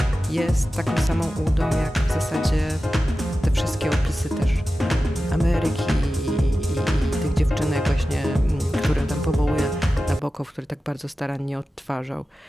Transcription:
0.13 acid bass F#2, cross-stick, shaker
0.24 acid bass B2, open hi-hat, shaker
0.37 acid bass B3, closed hi-hat, high conga, shaker
0.49 acid bass G#2, kick, closed hi-hat, shaker
0.62 acid bass G#2, closed hi-hat, shaker
0.73 acid bass G#2, open hi-hat, shaker
0.87 acid bass B2, grand piano F#4 G#4 B4 D#5, snare, closed hi-hat, shaker
0.97 acid bass C#3, kick, clap, closed hi-hat, high conga, shaker
1.11 acid bass F#2, snare, closed hi-hat, shaker
1.22 acid bass G#3, open hi-hat, shaker
1.36 acid bass G#1, closed hi-hat, shaker
1.47 acid bass G#2, kick, closed hi-hat, shaker
1.60 acid bass B2, grand piano F#4 G#4 B4 D#5, closed hi-hat
1.71 acid bass G#2, grand piano F#4 G#4 B4 D#5, kick, cross-stick, snare, open hi-hat, high conga, shaker
1.85 acid bass B2, closed hi-hat, shaker
1.96 acid bass C#3, kick, clap, closed hi-hat, shaker
2.10 acid bass F#2, grand piano F#4 G#4 B4 D#5, cross-stick, shaker
2.21 acid bass B2, open hi-hat, shaker
2.34 acid bass B3, grand piano F#4 G#4 B4 D#5, snare, closed hi-hat, high conga, shaker
2.45 acid bass F2, ambient pad F2 D#3 G#4, kick, closed hi-hat, crash, shaker
2.59 acid bass F2, closed hi-hat, shaker
2.70 acid bass F2, open hi-hat, shaker
2.83 acid bass G#2, grand piano D#4 F4 G#4 C5, closed hi-hat, shaker
2.94 acid bass A#2, kick, clap, closed hi-hat, high conga, shaker
3.08 acid bass D#2, snare, closed hi-hat, shaker
3.19 acid bass F3, snare, open hi-hat, shaker
3.32 acid bass F1, closed hi-hat, shaker
3.43 acid bass F2, kick, closed hi-hat, shaker
3.57 acid bass G#2, grand piano D#4 F4 G#4 C5
3.68 acid bass F2, open hi-hat, high conga, shaker
3.82 acid bass G#2, grand piano D#4 F4 G#4 C5, closed hi-hat, shaker
3.92 acid bass F2, kick, clap, closed hi-hat, shaker
4.06 acid bass D#2, cross-stick, shaker
4.17 acid bass G#2, open hi-hat, shaker
4.31 acid bass G#3, closed hi-hat, high conga, shaker
4.42 acid bass F2, kick, closed hi-hat, shaker
4.55 acid bass F2, closed hi-hat, shaker
4.66 acid bass F2, open hi-hat, shaker
4.80 acid bass G#2, grand piano D#4 F4 G#4 C5, snare, closed hi-hat, shaker
4.91 acid bass A#2, kick, clap, closed hi-hat, high conga, shaker
5.05 acid bass D#2, snare, closed hi-hat, shaker
5.16 acid bass F3, open hi-hat, shaker
5.29 acid bass F1, closed hi-hat, shaker
5.40 acid bass F2, kick, closed hi-hat, shaker
5.54 acid bass G#2, grand piano D#4 F4 G#4 C5
5.65 acid bass F2, snare, open hi-hat, high conga, shaker
5.78 acid bass G#2, grand piano D#4 F4 G#4 C5, closed hi-hat, shaker
5.89 acid bass F2, kick, clap, closed hi-hat, shaker
6.03 acid bass D#2, cross-stick, shaker
6.14 acid bass G#2, open hi-hat, shaker
6.28 acid bass G#3, closed hi-hat, high conga, shaker
6.39 acid bass F2, kick, closed hi-hat, shaker
6.52 acid bass F2, closed hi-hat, shaker
6.63 acid bass F2, open hi-hat, shaker
6.77 acid bass G#2, grand piano D#4 F4 G#4 C5, closed hi-hat, shaker
6.87 acid bass A#2, kick, clap, closed hi-hat, high conga, shaker
7.01 acid bass D#2, snare, closed hi-hat, shaker
7.12 acid bass F3, snare, open hi-hat, shaker
7.26 acid bass F1, closed hi-hat, shaker
7.37 acid bass F2, kick, closed hi-hat, shaker
7.51 acid bass G#2, grand piano D#4 F4 G#4 C5
7.62 acid bass F2, open hi-hat, high conga, shaker
7.75 acid bass G#2, grand piano D#4 F4 G#4 C5, closed hi-hat, shaker
7.86 acid bass F2, kick, clap, closed hi-hat, shaker
8.00 acid bass D#2, cross-stick, shaker
8.11 acid bass G#2, open hi-hat, shaker
8.24 acid bass G#3, closed hi-hat, high conga, shaker
8.35 acid bass F2, kick, closed hi-hat, shaker
8.49 acid bass F2, closed hi-hat, shaker
8.60 acid bass F2, open hi-hat, shaker
8.74 acid bass G#2, grand piano D#4 F4 G#4 C5, snare, closed hi-hat, shaker
8.84 acid bass A#2, kick, clap, closed hi-hat, high conga, shaker
8.98 acid bass D#2, snare, closed hi-hat, shaker
9.09 acid bass F3, open hi-hat, shaker
9.23 acid bass F1, closed hi-hat, shaker
9.34 acid bass F2, kick, closed hi-hat, shaker
9.47 acid bass G#2, grand piano D#4 F4 G#4 C5
9.58 acid bass F2, grand piano D#4 F4 G#4 C5, cross-stick, snare, open hi-hat, high conga, shaker
9.72 acid bass F3, closed hi-hat, shaker
9.83 acid bass F2, kick, clap, closed hi-hat, shaker
9.96 acid bass F2, grand piano D#4 F4 G#4 C5, cross-stick, shaker
10.08 acid bass F2, open hi-hat, shaker

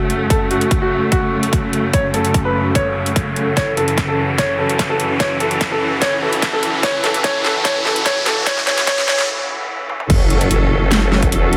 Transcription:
Already playing: string section F#2 C#3 A3, ambient pad C#4 F#4 A4 F#5, grand piano F#4, riser
0.10 closed hi-hat
0.30 grand piano A4, kick, closed hi-hat
0.51 grand piano F#4, closed hi-hat
0.61 closed hi-hat
0.71 kick, closed hi-hat
0.82 grand piano F#4
1.12 grand piano F#4, kick, closed hi-hat
1.43 closed hi-hat
1.53 kick, closed hi-hat
1.73 closed hi-hat
1.93 grand piano C#5, kick, closed hi-hat
2.14 grand piano A4, closed hi-hat
2.25 closed hi-hat
2.34 kick, closed hi-hat
2.45 grand piano B4
2.75 grand piano C#5, kick, closed hi-hat
3.06 closed hi-hat
3.16 kick, closed hi-hat
3.36 closed hi-hat
3.57 string section E3, grand piano C#5, kick, snare, closed hi-hat
3.77 grand piano A4, closed hi-hat
3.88 closed hi-hat
3.98 kick, snare, closed hi-hat
4.08 grand piano A4
4.38 grand piano C#5, kick, snare, closed hi-hat
4.59 grand piano A4
4.69 closed hi-hat
4.79 kick, snare, closed hi-hat
4.90 grand piano A4
5.00 closed hi-hat
5.20 grand piano C#5, kick, snare, closed hi-hat
5.40 grand piano A4, closed hi-hat
5.51 closed hi-hat
5.61 kick, snare, closed hi-hat
5.72 grand piano A4
6.02 grand piano C#5, kick, snare, closed hi-hat
6.22 grand piano A4
6.33 closed hi-hat
6.42 kick, snare, closed hi-hat
6.53 grand piano A4
6.63 closed hi-hat
6.83 grand piano C#5, kick, snare, closed hi-hat
7.04 grand piano A4, snare, closed hi-hat
7.14 closed hi-hat
7.24 grand piano C#5, kick, snare, closed hi-hat
7.44 grand piano A4, snare
7.65 grand piano C#5, kick, snare, closed hi-hat
7.85 grand piano A4, snare
7.96 closed hi-hat
8.06 grand piano C#5, kick, snare, closed hi-hat
8.26 grand piano A4, snare, closed hi-hat
8.46 grand piano C#5, kick, snare, closed hi-hat
8.57 snare
8.67 grand piano C#5, snare, closed hi-hat
8.78 snare, closed hi-hat
8.87 grand piano C#5, kick, snare, closed hi-hat
8.98 snare
9.08 grand piano C#5, snare
9.18 snare
9.89 high tom
10.00 mid tom
10.10 wobble bass F#1, string section F#3 C#4 A4, ambient pad C#4, kick, closed hi-hat, crash, impact
10.30 closed hi-hat
10.37 ambient pad F#4
10.41 closed hi-hat
10.46 ambient pad F#5
10.51 wobble bass F#1, closed hi-hat
10.91 snare, closed hi-hat
11.12 snare
11.23 kick, closed hi-hat
11.32 wobble bass E1, closed hi-hat
11.53 closed hi-hat

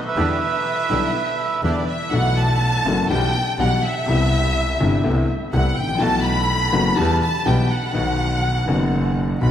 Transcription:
0.04 violin section E5, bandoneon E5
0.08 bandoneon B4
0.16 double bass E2, grand piano E2 D3 E3 G3 B3 E4, bandoneon D4 E4 G4
0.90 grand piano B1 B2 D3 G3 B3 E4, double bass B1, bandoneon D4 E4 G4
1.63 double bass E2, grand piano E2 D3 E3 G3 B3 E4, bandoneon D4 E4 G4, violin section D5
1.89 violin section E5
2.11 double bass B1, grand piano B1 B2 E3 A3 B3 F#4, violin section F#5
2.38 violin section A5
2.85 grand piano F#1 F#2 E3 A3 B3 F#4, double bass F#1
3.09 double bass B1, grand piano B1 B2 E3 G3 B3 G4, violin section G5
3.58 double bass B1, grand piano B1 B2 E3 G3 B3 G4, violin section F#5
3.85 violin section E5
4.06 double bass C2, grand piano C2 C3 G3 B3 E4
4.80 grand piano G1 G2 C3 G3 B3 E4, double bass G1
5.04 grand piano C2 C3 A3 B3 E4, double bass C2
5.53 grand piano C2 C3 A3 B3 E4, double bass C2, violin section F#5
5.77 double bass A1, violin section G5
5.83 grand piano G#1
5.89 grand piano A1
5.95 grand piano A#1 E3
6.00 grand piano B1 B2 A3 B3 F#4, double bass B1, violin section A5
6.24 violin section B5
6.73 grand piano F#1 F#2 E3 A3 B3 F#4, double bass F#1
6.96 grand piano E2 E3 G3 B3 G4, double bass E2, violin section A5
7.22 violin section A5
7.46 grand piano B1 B2 E3 G3 B3 G4, double bass B1, violin section G5
7.72 violin section F#5
7.92 grand piano B1 B2 D#3 F#3 B3, double bass B1
7.96 grand piano F#4
8.66 double bass F#1, grand piano F#1 F#2 D#3 F#3 B3 F#4
9.41 grand piano B1 B2 D#3 F#3 B3 F#4, double bass B1, violin section B5

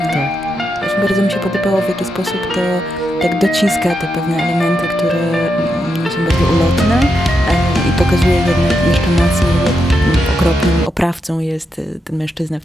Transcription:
0.08 overdriven electric guitar D#3 A#3 D#4, lead electric guitar G5
0.55 overdriven electric guitar A#2 F3 A#3
0.60 lead electric guitar F5
0.83 lead electric guitar D5
1.07 lead electric guitar D5
1.33 lead electric guitar C5
1.54 lead electric guitar D5
1.76 overdriven electric guitar A#2 F3 A#3
1.98 overdriven electric guitar A#2 F3
2.03 overdriven electric guitar A#3
2.27 lead electric guitar A4
2.47 overdriven electric guitar D#3 A#3 D#4, lead electric guitar A#4
3.21 lead electric guitar F5
3.45 lead electric guitar D#5
3.66 overdriven electric guitar A#3 D#4, lead electric guitar F5
3.70 overdriven electric guitar D#3
3.89 overdriven electric guitar D#3 A#3 D#4, lead electric guitar G5
4.38 overdriven electric guitar A#2 F3 A#3, lead electric guitar F5
4.60 lead electric guitar D5
4.84 lead electric guitar D5
5.10 lead electric guitar C5
5.34 lead electric guitar D5
5.58 overdriven electric guitar A#2 F3 A#3
5.82 overdriven electric guitar A#2 F3 A#3
6.06 overdriven electric guitar F2 C3 F3, lead electric guitar A4
6.30 picked electric bass F1, distorted electric guitar F2 C3 F3, lead electric guitar C5, kick, crash
6.54 picked electric bass F1, open hi-hat
6.77 picked electric bass F1, lead electric guitar D#5, snare, open hi-hat
7.00 picked electric bass F1, distorted electric guitar F2 C3 F3, lead electric guitar F5, kick, open hi-hat
7.25 picked electric bass C2, overdriven electric guitar F2 C3 F3, lead electric guitar D#5, kick, open hi-hat
7.49 picked electric bass F1, overdriven electric guitar F2 C3 F3, lead electric guitar F5, kick, open hi-hat
7.75 picked electric bass F1, lead electric guitar G5, snare, open hi-hat
7.96 picked electric bass F1, overdriven electric guitar F2 C3 F3, lead electric guitar G5, kick, open hi-hat
8.22 picked electric bass F1, distorted electric guitar F2 C3 F3, lead electric guitar F5, kick, open hi-hat
8.46 picked electric bass F1, lead electric guitar D5, open hi-hat
8.69 picked electric bass F1, lead electric guitar D5, snare, open hi-hat
8.93 distorted electric guitar C3 F3, lead electric guitar C5, kick, open hi-hat
8.97 distorted electric guitar F2
9.17 overdriven electric guitar F2 C3, picked electric bass F2, lead electric guitar D5, kick, open hi-hat
9.21 overdriven electric guitar F3
9.41 picked electric bass F1, overdriven electric guitar F2 C3 F3, kick, open hi-hat
9.66 picked electric bass F1, snare, open hi-hat
9.90 picked electric bass D2, lead electric guitar A4, kick, open hi-hat
10.13 picked electric bass C#2, overdriven electric guitar C#3 G#3 C#4, distorted electric guitar C#3 G#3, lead electric guitar A#4, kick, crash
10.18 distorted electric guitar C#4
10.38 picked electric bass C#2, open hi-hat
10.62 picked electric bass C#2, snare, open hi-hat

